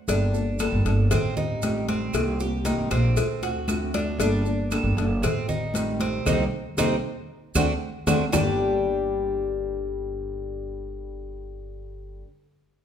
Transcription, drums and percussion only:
0.08 cowbell, high conga, maracas
0.34 high conga, maracas
0.59 cowbell, high conga, claves, maracas
0.86 cowbell, maracas
1.11 cowbell, high conga, low conga, claves, maracas
1.37 high conga, low conga, maracas
1.62 cowbell, high conga, maracas
1.89 cowbell, high conga, maracas
2.13 cowbell, high conga, claves, maracas
2.40 high conga, maracas
2.65 cowbell, high conga, maracas
2.91 cowbell, high conga, claves, maracas
3.17 cowbell, high conga, maracas
3.42 cowbell, high conga, maracas
3.68 cowbell, high conga, claves, maracas
3.94 cowbell, high conga, maracas
4.20 cowbell, high conga, maracas
4.46 high conga, maracas
4.71 cowbell, high conga, claves, maracas
4.98 cowbell, maracas
5.23 cowbell, high conga, low conga, claves, maracas
5.49 high conga, low conga, maracas
5.74 cowbell, high conga, maracas
6.00 cowbell, high conga, maracas
6.26 cowbell, low conga, claves, maracas
6.78 cowbell, low conga, claves, maracas
7.55 cowbell, low conga, claves, maracas
8.07 cowbell, low conga, claves, maracas
8.33 low bongo, low conga, claves, maracas

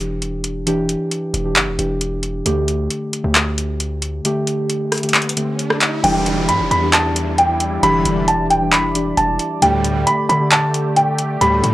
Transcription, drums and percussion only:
0.22 closed hi-hat
0.44 closed hi-hat
0.67 closed hi-hat
0.89 closed hi-hat
1.11 closed hi-hat
1.34 closed hi-hat
1.56 clap, closed hi-hat
1.79 closed hi-hat
2.01 closed hi-hat
2.23 closed hi-hat
2.46 closed hi-hat
2.68 closed hi-hat
2.90 closed hi-hat
3.13 closed hi-hat
3.35 clap, closed hi-hat
3.58 closed hi-hat
3.80 closed hi-hat
4.02 closed hi-hat
4.25 closed hi-hat
4.47 closed hi-hat
4.70 closed hi-hat
4.92 cross-stick, closed hi-hat, open hi-hat
4.98 closed hi-hat
5.03 closed hi-hat
5.09 closed hi-hat
5.14 clap, closed hi-hat
5.22 closed hi-hat
5.29 closed hi-hat
5.37 closed hi-hat
5.59 closed hi-hat
5.70 cross-stick
5.81 clap, closed hi-hat
6.04 closed hi-hat, crash
6.26 closed hi-hat
6.49 closed hi-hat
6.71 closed hi-hat
6.93 clap, closed hi-hat
7.16 closed hi-hat
7.38 closed hi-hat
7.60 closed hi-hat
7.83 closed hi-hat
8.05 closed hi-hat
8.28 closed hi-hat
8.50 closed hi-hat
8.73 clap, closed hi-hat
8.95 closed hi-hat
9.17 closed hi-hat
9.39 closed hi-hat
9.62 closed hi-hat
9.84 closed hi-hat
10.07 closed hi-hat
10.30 closed hi-hat
10.52 clap, closed hi-hat
10.74 closed hi-hat
10.96 closed hi-hat
11.18 closed hi-hat
11.41 closed hi-hat
11.64 closed hi-hat

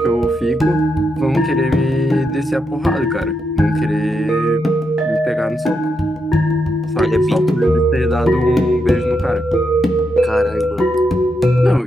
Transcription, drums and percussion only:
0.05 kendang slap
0.23 kendang low
0.42 kendang slap
0.60 kendang low
0.79 kendang slap
0.97 kendang low
1.16 kendang slap
1.35 kendang high
1.54 kendang slap
1.72 kendang high, kendang low
1.92 kendang slap
2.10 kendang high
2.30 kendang slap
2.67 kendang slap
2.85 kendang high, kendang low
3.03 kendang slap
3.21 kendang low
3.39 kendang slap
3.58 kendang low
3.76 kendang slap
4.12 kendang slap
4.47 kendang slap
4.65 kendang high
4.82 kendang slap
5.15 kendang slap
5.50 kendang slap
5.66 kendang high
5.84 kendang slap
5.99 kendang low
6.16 kendang slap
6.33 kendang low
6.50 kendang slap
6.66 kendang low
6.83 kendang slap
6.99 kendang low
7.15 kendang low
7.31 kendang high
7.48 kendang high
7.96 kendang slap
8.11 kendang slap
8.26 kendang slap, kendang high
8.41 kendang slap
8.57 kendang slap, kendang high
8.89 kendang high, kendang low
9.04 kendang slap
9.20 kendang low
9.36 kendang slap
9.51 kendang slap, kendang low
9.84 kendang slap, kendang high
9.99 kendang slap
10.47 kendang slap
10.63 kendang slap
10.78 kendang slap, kendang high
10.94 kendang slap
11.11 kendang slap, kendang high, kendang low
11.42 kendang low
11.58 kendang slap

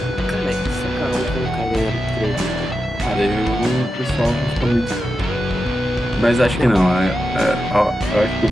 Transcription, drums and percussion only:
0.18 kick
0.52 closed hi-hat
0.66 kick
1.13 snare, closed hi-hat
1.28 kick
1.75 kick, closed hi-hat
2.37 snare, closed hi-hat
2.56 snare
3.00 kick, closed hi-hat
3.47 kick
3.63 snare, closed hi-hat
4.09 kick
4.25 kick, closed hi-hat
4.56 kick
4.88 snare, closed hi-hat
5.20 kick
5.51 kick
5.67 kick
5.97 kick
6.13 kick
6.45 floor tom
6.61 floor tom
6.76 kick, closed hi-hat
7.39 snare, closed hi-hat
8.01 kick, closed hi-hat

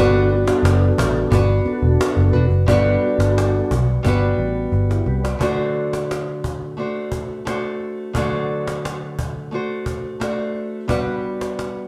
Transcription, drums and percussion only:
0.12 cajon slap
0.29 cajon slap
0.47 cajon slap
0.65 cajon slap
0.81 cajon slap
0.98 cajon bass, cajon slap
1.15 cajon slap
1.32 cajon bass
1.49 cajon slap
1.66 cajon slap
1.83 cajon slap
2.01 cajon slap
2.17 cajon slap
2.33 cajon slap
2.51 cajon slap
2.68 cajon bass
3.02 cajon slap
3.20 cajon slap
3.38 cajon slap
3.71 cajon bass
4.05 cajon bass
4.39 cajon slap
4.72 cajon slap
4.91 cajon slap
5.06 cajon slap
5.25 cajon slap
5.41 cajon bass
5.75 cajon slap
5.93 cajon slap
6.11 cajon slap
6.44 cajon bass
6.78 cajon slap
7.12 cajon bass
7.47 cajon slap
7.80 cajon slap
8.15 cajon bass
8.49 cajon slap
8.67 cajon slap
8.85 cajon slap
9.19 cajon bass
9.52 cajon slap
9.86 cajon bass
10.21 cajon slap
10.55 cajon slap
10.89 cajon bass
11.23 cajon slap
11.41 cajon slap
11.59 cajon slap

